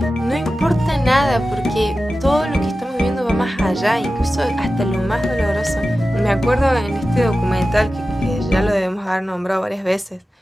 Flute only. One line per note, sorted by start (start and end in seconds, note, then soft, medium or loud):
0.02 0.08 D#5 medium
0.18 0.49 G5 loud
0.48 0.77 A#5 medium
0.77 0.91 A#5 loud
0.92 1.06 G#5 medium
1.07 1.21 G5 medium
1.23 1.36 D#5 medium
1.37 1.69 F#5 loud
1.67 1.99 G#5 medium
1.97 2.11 D#5 medium
2.12 2.18 E5 medium
2.27 2.44 F#5 medium
2.42 3.37 G5 medium
3.60 3.74 D#5 medium
3.75 4.06 F#5 medium
4.05 4.35 G#5 medium
4.35 4.66 G#5 medium
4.65 4.96 G5 medium
4.94 5.09 C#5 medium
5.09 5.95 D#5 loud
5.99 6.40 E5 medium
6.44 6.72 G#5 medium
6.74 6.80 A#5 loud
6.90 7.03 G5 medium
7.05 7.36 G5 loud
7.34 7.78 G#5 loud
7.79 7.85 G#5 medium
7.94 8.35 G5 medium
8.53 8.66 G#5 medium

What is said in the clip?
No importa nada porque todo lo que estamos viviendo va más allá, incluso hasta lo más doloroso. Me acuerdo en este documental que, que ya lo debemos haber nombrado varias veces,